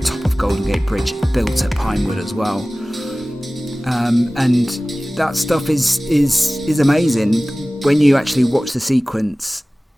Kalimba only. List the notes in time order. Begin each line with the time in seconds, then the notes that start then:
0.14 C4
0.39 C4
0.49 G4
0.74 G4
0.98 G4
1.23 C4
1.47 C5
1.61 A#3
1.85 F4
2.09 A#3